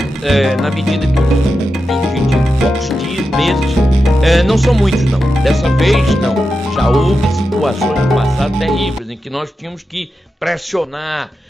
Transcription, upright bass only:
0.00 0.26 D#2 loud
0.29 0.96 G2 medium
1.01 1.42 C2 loud
1.44 2.12 F2 medium
2.17 2.58 C2 loud
2.60 3.27 D2 medium
3.32 3.73 C#2 loud
3.76 4.43 C2 loud
4.49 4.89 C2 loud
4.92 5.59 C2 loud
5.64 6.04 C2 loud
6.07 6.74 F2 medium
6.79 7.20 C2 loud
7.23 7.90 F2 medium
7.95 8.36 C2 loud
8.39 8.99 A#1 loud

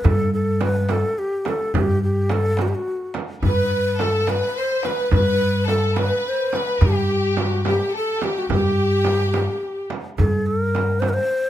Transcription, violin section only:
3.43 3.96 B4 medium
3.99 4.28 A4 medium
4.28 4.56 B4 medium
4.57 4.85 C5 medium
4.85 5.12 B4 medium
5.13 5.65 B4 medium
5.67 5.96 A4 medium
5.95 6.51 B4 medium
6.53 6.79 B4 medium
6.79 7.64 G4 medium
7.65 7.91 G4 medium
7.93 8.21 A4 medium
8.21 8.49 G4 medium
8.50 9.87 G4 medium

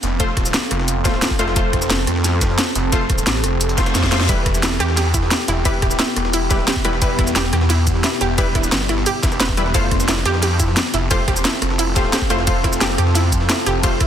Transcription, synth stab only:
0.00 0.18 A3 medium
0.00 0.18 F4 medium
0.00 0.18 C5 medium
0.20 0.29 A3 loud
0.20 0.29 F4 medium
0.20 0.29 C5 loud
1.05 1.37 A3 medium
1.05 1.37 F4 medium
1.05 1.37 C5 medium
1.39 1.45 A3 loud
1.39 1.45 F4 medium
1.39 1.45 C5 loud
1.56 2.91 A3 medium
1.56 2.91 F4 medium
1.56 2.91 C5 loud
2.93 3.02 A3 loud
2.93 3.02 F4 medium
2.93 3.02 C5 loud
3.78 4.10 A3 medium
3.78 4.10 F4 medium
3.78 4.10 C5 medium
4.12 4.18 A3 medium
4.12 4.18 F4 medium
4.12 4.18 C5 loud
4.29 5.63 G3 medium
4.29 5.63 E4 medium
4.29 5.63 B4 medium
5.65 5.74 G3 loud
5.65 5.74 E4 medium
5.65 5.74 B4 loud
6.51 6.83 G3 medium
6.51 6.83 E4 medium
6.51 6.83 B4 medium
6.85 6.90 G3 medium
6.85 6.90 E4 medium
6.85 6.90 B4 loud
7.02 8.36 G3 medium
7.02 8.36 E4 medium
7.02 8.36 B4 loud
8.38 8.47 G3 loud
8.38 8.47 E4 medium
8.38 8.47 B4 loud
9.57 9.63 G3 medium
9.57 9.63 E4 medium
9.57 9.63 B4 medium
9.74 11.09 A3 medium
9.74 11.09 F4 medium
9.74 11.09 C5 medium
11.11 11.20 A3 loud
11.11 11.20 F4 medium
11.11 11.20 C5 loud
11.96 12.28 A3 medium
11.96 12.28 F4 medium
11.96 12.28 C5 medium
12.30 12.36 A3 loud
12.30 12.36 F4 medium
12.30 12.36 C5 loud
12.47 13.81 A3 medium
12.47 13.81 F4 medium
12.47 13.81 C5 medium
13.83 13.92 A3 loud
13.83 13.92 F4 medium
13.83 13.92 C5 loud

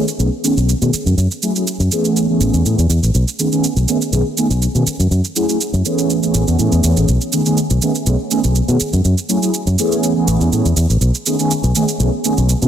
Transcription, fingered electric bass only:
0.19 0.28 B1 medium
0.57 0.72 B1 medium
0.82 0.89 B2 medium
0.93 muted fingered electric bass stroke soft
1.06 1.13 F#2 medium
1.17 1.26 F#2 medium
1.80 1.87 F#2 medium
2.40 2.49 A1 medium
2.53 2.61 E2 medium
2.65 2.74 A2 medium
2.78 2.86 E2 medium
2.89 2.98 E2 medium
3.03 3.10 A1 medium
3.15 3.23 B1 medium
3.76 3.84 B1 medium
4.13 4.21 B1 medium
4.50 4.66 B1 medium
4.75 4.82 B2 medium
4.86 muted fingered electric bass stroke soft
4.99 5.07 F#2 medium
5.11 5.20 F#2 medium
5.74 5.81 F#2 medium
6.34 6.43 A1 medium
6.48 6.55 E2 medium
6.59 6.67 A2 medium
6.72 6.79 E2 medium
6.84 6.92 E2 medium
6.97 7.04 A1 medium
7.08 7.17 B1 medium
7.71 7.78 B1 medium
8.07 8.15 B1 medium
8.44 8.59 B1 medium
8.68 8.76 B2 medium
8.80 muted fingered electric bass stroke soft
8.93 9.01 F#2 medium
9.05 9.13 F#2 medium
9.67 9.74 F#2 medium
10.27 10.36 A1 medium
10.40 10.48 E2 medium
10.52 10.61 A2 medium
10.65 10.73 E2 medium
10.76 10.85 E2 medium
10.90 10.97 A1 medium
11.01 11.10 B1 medium
11.64 11.71 B1 medium
12.00 12.08 B1 medium
12.38 12.53 B1 medium
12.62 12.67 B2 medium

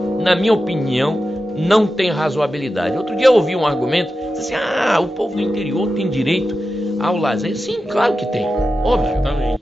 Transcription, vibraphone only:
0.00 2.44 G#3 medium
0.00 2.45 D#4 medium
0.00 2.46 F#4 medium
0.00 2.47 A#4 medium
0.00 2.48 B4 medium
0.00 2.86 C#5 soft
2.82 5.30 D#4 medium
2.82 5.30 A#4 medium
2.82 5.31 C#5 medium
2.87 5.32 F5 medium
2.87 5.33 F#5 medium
5.33 8.16 G#3 medium
5.33 8.16 D#4 medium
5.33 8.17 F#4 medium
5.38 7.82 A#4 medium
5.38 7.83 B4 medium
7.86 8.06 G#4 medium
7.86 8.05 D#5 medium
8.07 8.41 B4 medium
8.07 8.41 F#5 medium
8.43 8.77 D#5 medium
8.43 8.76 G#5 medium
8.55 9.57 D#4 medium
8.55 9.57 A#4 medium
8.55 9.57 C#5 medium
8.60 9.57 F5 medium
8.60 9.57 F#5 medium

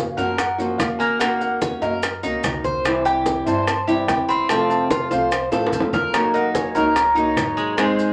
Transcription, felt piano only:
0.00 0.15 F5 medium
0.17 0.22 F#5 medium
0.38 0.81 F#5 medium
0.78 0.98 F5 medium
0.99 1.21 G#5 medium
1.19 1.39 F#5 loud
1.41 1.79 F#5 medium
1.82 2.20 D#5 medium
3.05 3.44 G5 medium
3.47 3.66 A5 medium
3.67 4.06 A5 medium
4.08 4.30 G5 medium
4.29 4.48 B5 loud
4.49 4.68 A5 loud
4.70 5.08 A5 medium
5.11 5.49 F5 medium
6.14 6.35 A#5 medium
6.34 6.56 F#5 medium
6.55 6.76 G#5 medium
6.75 6.94 A#5 medium
6.95 7.74 A#5 medium
7.77 8.12 G#5 medium

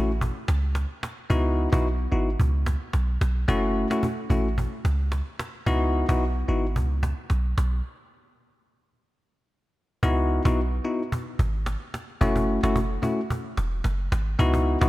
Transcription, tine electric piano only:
0.00 0.11 A3 medium
0.00 0.11 C#4 medium
0.00 0.11 E4 medium
0.00 0.11 F#4 medium
1.30 1.69 B3 medium
1.30 1.69 D#4 medium
1.30 1.69 E4 medium
1.30 1.69 F#4 loud
1.72 1.87 B3 medium
1.72 1.87 D#4 medium
1.72 1.87 E4 medium
1.72 1.87 F#4 medium
2.12 2.29 B3 medium
2.12 2.29 D#4 medium
2.12 2.29 E4 medium
2.12 2.29 F#4 medium
3.48 3.87 A3 medium
3.48 3.87 C#4 medium
3.48 3.87 E4 medium
3.48 3.87 F#4 loud
3.90 4.05 A3 medium
3.90 4.05 C#4 medium
3.90 4.06 E4 medium
3.90 4.06 F#4 medium
4.30 4.47 A3 medium
4.30 4.47 C#4 medium
4.30 4.47 E4 medium
4.30 4.47 F#4 medium
5.66 6.05 B3 loud
5.66 6.05 D#4 medium
5.66 6.05 E4 medium
5.66 6.05 F#4 loud
6.09 6.24 B3 medium
6.09 6.24 D#4 medium
6.09 6.24 E4 medium
6.09 6.24 F#4 medium
6.48 6.65 B3 medium
6.48 6.65 D#4 medium
6.48 6.66 E4 medium
6.48 6.66 F#4 medium
10.03 10.42 B3 medium
10.03 10.42 D#4 medium
10.03 10.42 E4 medium
10.03 10.42 F#4 loud
10.45 10.60 B3 medium
10.45 10.60 D#4 medium
10.45 10.60 E4 medium
10.45 10.60 F#4 medium
10.84 11.02 B3 medium
10.84 11.02 D#4 medium
10.84 11.02 E4 medium
10.84 11.02 F#4 medium
12.21 12.60 A3 medium
12.21 12.60 C#4 medium
12.21 12.60 E4 medium
12.21 12.60 F#4 loud
12.63 12.78 A3 medium
12.63 12.78 C#4 medium
12.63 12.78 E4 medium
12.63 12.78 F#4 medium
13.02 13.20 A3 medium
13.02 13.20 C#4 medium
13.02 13.20 E4 medium
13.02 13.20 F#4 medium
14.39 14.78 B3 medium
14.39 14.78 D#4 medium
14.39 14.78 E4 medium
14.39 14.78 F#4 loud
14.81 14.89 B3 medium
14.81 14.89 D#4 medium
14.81 14.89 E4 medium
14.81 14.89 F#4 medium

